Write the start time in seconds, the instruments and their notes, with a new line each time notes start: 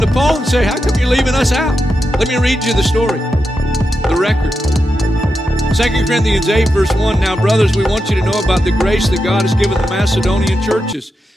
Already playing: acid bass F#1, ambient pad B2 B3 D4 A4 F#5, synth texture A5
0.04 kick
0.08 kick
0.11 kick
0.15 kick
0.19 acid bass F#1, kick
0.29 snare
0.35 closed hi-hat
0.47 kick
0.59 acid bass F#1
0.71 closed hi-hat
0.77 closed hi-hat
0.83 acid bass B1, closed hi-hat
0.89 closed hi-hat
0.95 kick, closed hi-hat
1.19 acid bass F#1, snare, closed hi-hat
1.42 acid bass B1, kick
1.54 closed hi-hat
1.66 acid bass F#1
1.78 closed hi-hat
1.90 kick
2.02 closed hi-hat
2.14 acid bass F#1, snare
2.26 closed hi-hat
2.38 kick
2.61 closed hi-hat
2.64 closed hi-hat
2.66 closed hi-hat
2.69 closed hi-hat
2.71 acid bass A1, closed hi-hat
2.85 kick, closed hi-hat
3.09 snare, closed hi-hat
3.33 acid bass D2, ambient pad D3, kick
3.45 closed hi-hat
3.57 acid bass D1
3.75 closed hi-hat
3.79 ambient pad E4, kick
3.92 closed hi-hat
4.04 acid bass A1, snare
4.07 snare
4.09 snare
4.11 snare
4.14 snare, closed hi-hat
4.28 kick
4.40 acid bass D1
4.52 closed hi-hat
4.56 closed hi-hat
4.60 acid bass D2, closed hi-hat
4.64 closed hi-hat
4.68 closed hi-hat
4.72 closed hi-hat
4.76 kick, closed hi-hat
5.00 acid bass A1, closed hi-hat
5.23 acid bass D2, kick
5.35 closed hi-hat
5.47 acid bass D1
5.59 closed hi-hat
5.71 kick
5.83 closed hi-hat
5.95 acid bass A1
6.07 closed hi-hat
6.19 kick
6.30 acid bass D1
6.42 closed hi-hat
6.54 acid bass D2
6.66 kick, closed hi-hat
6.90 acid bass A1, snare, closed hi-hat
7.14 acid bass A1, ambient pad A2, kick
7.21 ambient pad A3
7.26 closed hi-hat
7.38 acid bass A2
7.46 ambient pad C4
7.50 closed hi-hat
7.61 kick
7.73 closed hi-hat
7.82 acid bass E1, ambient pad B4, snare
7.97 closed hi-hat
8.09 kick
8.15 ambient pad G5
8.21 acid bass A2
8.33 closed hi-hat
8.35 closed hi-hat
8.38 closed hi-hat
8.40 closed hi-hat
8.42 acid bass A1, closed hi-hat
8.57 kick, closed hi-hat
8.80 acid bass E1, snare, closed hi-hat
9.04 acid bass A1, kick
9.16 closed hi-hat
9.28 acid bass A2
9.40 closed hi-hat
9.52 kick
9.64 closed hi-hat
9.76 acid bass E1, snare
9.80 snare
9.84 snare, closed hi-hat
10.00 kick
10.11 acid bass A2
10.23 acid bass G1, closed hi-hat
10.35 acid bass E2
10.47 kick, closed hi-hat
10.71 snare, closed hi-hat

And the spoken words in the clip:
to Paul and say, How come you're leaving us out? Let me read you the story, the record. 2 Corinthians 8, verse 1. Now, brothers, we want you to know about the grace that God has given the Macedonian churches.